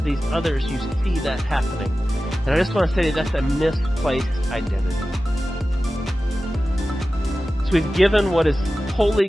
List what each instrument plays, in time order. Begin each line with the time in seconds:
Already playing: string section A3 C4 G4
0.00 detuned saw bass A1, supersaw synth A3 E4 G4 C5 E5, analog synth lead E6
0.10 closed hi-hat, high woodblock
0.21 detuned saw bass A1, supersaw synth A3 E4 G4 C5 D5, analog synth lead D6, open hi-hat
0.33 closed hi-hat
0.45 detuned saw bass A1, supersaw synth E4 C5, analog synth lead G6, kick, clap, closed hi-hat
0.57 closed hi-hat
0.69 open hi-hat
0.80 detuned saw bass A1, supersaw synth A3 E4 G4 C5 E5, analog synth lead E6
0.92 detuned saw bass A1, supersaw synth A3 E4 G4 C5 E5, analog synth lead E6, kick, closed hi-hat
1.04 closed hi-hat
1.15 detuned saw bass A1, supersaw synth A3 E4 G4 C5 A5, analog synth lead A6, open hi-hat
1.27 high woodblock
1.39 kick, clap, closed hi-hat
1.50 detuned saw bass A1, supersaw synth A3 E4 G4 C5 E5, analog synth lead E6, open hi-hat, high woodblock
1.62 open hi-hat
1.74 closed hi-hat
1.86 detuned saw bass A1, supersaw synth A3 E4 G4 E5, analog synth lead E6, kick, closed hi-hat
1.97 closed hi-hat
2.09 detuned saw bass A1, supersaw synth A3 E4 G4 C5 D5, analog synth lead D6, open hi-hat
2.21 closed hi-hat
2.32 detuned saw bass A2, supersaw synth A3 E4 G4 G5, analog synth lead G6, kick, clap, closed hi-hat
2.44 closed hi-hat
2.56 open hi-hat
2.68 detuned saw bass A2, supersaw synth A3 E4 G4 C5 E5, analog synth lead E6, closed hi-hat
2.79 detuned saw bass F1, supersaw synth A3 C4 F4 F5, string section F4, analog synth lead F6, kick, closed hi-hat
2.91 closed hi-hat
3.03 detuned saw bass F1, supersaw synth A3 C4 F4 C5 A5, analog synth lead A6, open hi-hat
3.15 closed hi-hat, high woodblock
3.26 kick, clap, closed hi-hat
3.38 detuned saw bass F1, supersaw synth A3 C4 F4 C5 F5, analog synth lead F6, closed hi-hat, high woodblock
3.50 open hi-hat
3.73 detuned saw bass F1, supersaw synth A3 F4 F5, analog synth lead F6, kick, closed hi-hat
3.85 closed hi-hat, high woodblock
3.96 detuned saw bass F1, supersaw synth A3 C4 F4 C5 D5, analog synth lead D6, open hi-hat
4.08 closed hi-hat
4.20 detuned saw bass F1, supersaw synth C4 G5, analog synth lead G6, kick, clap, closed hi-hat
4.32 closed hi-hat
4.43 open hi-hat
4.55 detuned saw bass F1, supersaw synth A3 C4 F4 C5 F5, analog synth lead F6, closed hi-hat
4.67 detuned saw bass F1, supersaw synth A3 C4 F4 C5 F5, analog synth lead F6, kick, closed hi-hat
4.79 closed hi-hat
4.90 detuned saw bass F1, supersaw synth A3 C4 F4 C5 A5, analog synth lead A6, open hi-hat
5.02 closed hi-hat, high woodblock
5.14 kick, clap, closed hi-hat
5.26 detuned saw bass F1, supersaw synth A3 C4 F4 C5 F5, analog synth lead F6, open hi-hat, high woodblock
5.37 open hi-hat
5.61 detuned saw bass F1, supersaw synth A3 C4 F4 C5, analog synth lead F6, kick, closed hi-hat
5.72 clap, closed hi-hat
5.84 detuned saw bass F1, supersaw synth A3 C4 F4 C5 D5, analog synth lead D6, open hi-hat
5.96 closed hi-hat
6.07 detuned saw bass F1, supersaw synth C4 G5, analog synth lead G6, kick, clap, closed hi-hat
6.19 closed hi-hat
6.31 open hi-hat
6.43 detuned saw bass F1, supersaw synth A3 C4 F4 C5 F5, analog synth lead F6, closed hi-hat
6.54 detuned saw bass C2, string section C3 C4 D4 E4 G4, grand piano D3 G3 C4 E4, supersaw synth G3 D4, analog synth lead E6, kick, closed hi-hat
6.66 closed hi-hat
6.78 detuned saw bass C2, supersaw synth G3 D4 E4 C5 A5, analog synth lead A6, open hi-hat, ride
6.89 grand piano D3 G3 C4 E4, high woodblock
7.01 kick, clap, closed hi-hat
7.13 detuned saw bass C2, supersaw synth G3 D4 E4 C5 E5, analog synth lead E6, closed hi-hat, high woodblock
7.24 grand piano D3 G3 C4 E4, open hi-hat, ride
7.36 closed hi-hat
7.48 detuned saw bass C2, supersaw synth G3 D4 E4 C5 E5, analog synth lead E6, kick, closed hi-hat
7.60 closed hi-hat, high woodblock
7.72 detuned saw bass C2, supersaw synth G3 D4 E4 C5 D5, analog synth lead D6, open hi-hat, ride
7.83 grand piano D3 G3 C4 E4, closed hi-hat
7.95 detuned saw bass C2, supersaw synth G3 D4 E4, analog synth lead G6, kick, clap, closed hi-hat
8.06 grand piano D3 G3 C4 E4, closed hi-hat
8.18 grand piano D3 G3 C4 E4, open hi-hat, ride
8.30 detuned saw bass C2, supersaw synth G3 D4 E4 C5 E5, analog synth lead E6, closed hi-hat
8.41 detuned saw bass C2, grand piano D3 G3 C4 E4, supersaw synth G3 D4 C5 E5, analog synth lead E6, kick, closed hi-hat
8.54 closed hi-hat
8.65 detuned saw bass C2, supersaw synth G3 D4 E4 C5 A5, analog synth lead A6, open hi-hat, ride
8.77 grand piano D3 G3 C4 E4, closed hi-hat, high woodblock
8.89 kick, clap, closed hi-hat
9.01 detuned saw bass C2, supersaw synth G3 D4 E4 C5 E5, analog synth lead E6, open hi-hat, high woodblock
9.12 grand piano D3 G3 C4 E4, open hi-hat, ride